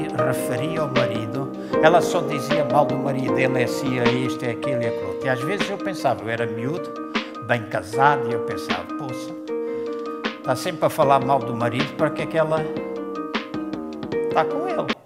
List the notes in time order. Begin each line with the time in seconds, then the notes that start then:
Already playing: C2 C3 D#3 G3 A#3 C4 D#4 G4 A#4 C5 D#5 G5
0.09 closed hi-hat
0.18 A#3 A#4 D#5, closed hi-hat
0.38 C4 C5
0.48 D#3
0.57 D4 D5, closed hi-hat
0.76 C2 D#4 D#5, kick, open hi-hat
0.96 C4 C5 D5, cross-stick, snare, clap, closed hi-hat
1.15 C2 D#4 D#5, kick, closed hi-hat
1.35 closed hi-hat
1.54 open hi-hat
1.70 G#1 C3 G#3 A#3 C4 G#4 A#4 C5, kick, closed hi-hat
1.74 A#3 D#4
1.92 C4 C5
2.03 G#1, kick
2.11 D4 D5, closed hi-hat
2.22 G1
2.31 D#4 D#5, closed hi-hat
2.51 C4 C5 D5, snare, clap, closed hi-hat
2.70 D#2 D#4 D#5, kick, closed hi-hat
2.88 G#1 C3 D3 G#3 A#3 C4 C5, kick, closed hi-hat
3.09 closed hi-hat
3.19 closed hi-hat
3.25 A#1 D#3 F3 A#3 D#4 A#4 C5, closed hi-hat
3.29 A#3 F4
3.47 C4 C5
3.67 D4 D5, closed hi-hat
3.86 A#1 D#4 D#5, kick, open hi-hat
4.05 C4 A#4 C5, cross-stick, snare, clap, closed hi-hat
4.25 D#4 D#5, closed hi-hat
4.30 closed hi-hat
4.35 closed hi-hat
4.40 closed hi-hat
4.44 closed hi-hat
4.64 D5, closed hi-hat
4.83 A#3 A#4, closed hi-hat, crash
5.01 C4 C5
5.22 D4 D5, closed hi-hat
5.41 D#4 D#5, closed hi-hat
5.60 C4 C5, snare, clap, closed hi-hat
5.80 D#4 D#5, closed hi-hat
5.99 C4 C5, closed hi-hat
6.19 closed hi-hat
6.38 A#3 A#4, closed hi-hat
6.57 C4 C5
6.77 D4 D5, closed hi-hat
6.96 D#4 D#5, closed hi-hat
7.15 C4 C5, snare, clap, closed hi-hat
7.35 D#4 D#5, closed hi-hat
7.54 closed hi-hat
7.73 closed hi-hat
7.93 A#3 A#4, closed hi-hat
8.11 C4 C5
8.31 D4 D5, closed hi-hat
8.51 D#4 D#5, closed hi-hat
8.70 C4 C5, snare, clap, closed hi-hat
8.89 D#4 D#5, closed hi-hat
9.09 C4 C5, closed hi-hat
9.28 closed hi-hat
9.48 A#3 A#4, closed hi-hat
9.67 C4 C5
9.86 D4 D5, closed hi-hat
9.93 closed hi-hat
9.99 closed hi-hat
10.06 D#4 D#5, closed hi-hat
10.25 C4 C5, snare, clap, closed hi-hat
10.44 D#4 D#5, closed hi-hat
10.64 closed hi-hat
10.83 closed hi-hat
11.02 C2 A#3 A#4, kick, closed hi-hat
11.21 C2 C4 C5, kick
11.41 D4 D5, closed hi-hat
11.60 D2 D#4 D#5, closed hi-hat
11.80 C2 C4 C5, snare, clap, closed hi-hat
11.99 C2 D#4 D#5, kick, closed hi-hat
12.18 C2 C4 C5, kick, closed hi-hat
12.38 closed hi-hat
12.48 D#3
12.57 C2 A#3 A#4, kick, closed hi-hat
12.77 C2 C4 C5, kick
12.96 D4 D5, closed hi-hat
13.15 A#1 D#4 D#5, closed hi-hat
13.35 C4 C5, snare, clap, closed hi-hat
13.54 C2 D#4 D#5, kick, closed hi-hat
13.73 D#2, kick, closed hi-hat
13.93 D2, closed hi-hat
14.03 C2, kick
14.12 G#1 A#3 A#4, kick, closed hi-hat
14.31 G#1 C4 C5, kick
14.50 D4 D5, closed hi-hat
14.70 D#2 D#4 D#5, closed hi-hat
14.89 C5, snare, clap, closed hi-hat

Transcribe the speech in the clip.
referia ao marido, ela só dizia mal do marido, ele é assim, é isto, é aquilo e aquilo outro. E às vezes eu pensava, eu era miúdo, bem casado, e eu pensava, poça, está sempre a falar mal do marido, para que é que ela está com ele.